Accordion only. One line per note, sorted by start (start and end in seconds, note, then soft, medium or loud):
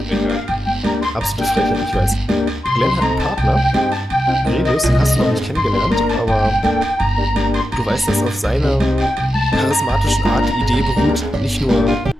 0.29 0.47 F5 medium
0.47 0.55 G5 medium
0.66 0.74 G5 medium
0.85 0.93 A#5 medium
1.02 1.10 C6 medium
1.21 1.29 A#5 medium
1.40 1.73 G5 medium
1.77 2.10 G5 medium
2.64 3.02 C6 loud
3.00 3.18 A#5 medium
3.19 3.36 A5 medium
3.37 3.54 G5 medium
3.55 3.89 G5 medium
3.91 4.00 A5 medium
4.10 4.44 G5 loud
4.65 5.33 D#5 medium
5.56 5.72 C6 medium
5.73 5.90 C6 medium
5.91 6.08 A#5 medium
6.10 6.18 A5 medium
6.28 7.02 G5 medium
6.99 7.50 A#5 medium
7.54 7.62 C6 medium
7.72 8.23 A#5 medium
8.99 9.15 G5 medium
9.17 9.25 G5 medium
9.34 9.68 A5 loud
9.71 11.11 A#5 medium